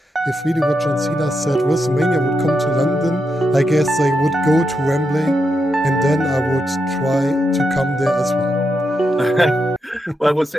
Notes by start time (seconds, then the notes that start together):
0.16 B2 F#3 D4 B4 F#5
0.62 D5
1.55 F#4
2.02 A4 F#5
2.48 D5
3.41 F#4
3.87 F#2 C#4 A4 A5
4.34 F#5
5.27 C#4
5.74 A5
6.20 F#5
7.13 C#4
7.60 B2 D4 B4 F#5
8.06 D5
8.99 F#4
9.46 F#5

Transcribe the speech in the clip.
if really what John Cena said WrestleMania would come to London, I guess they would go to Wembley, and then I would try to come there as well. well, we'll see.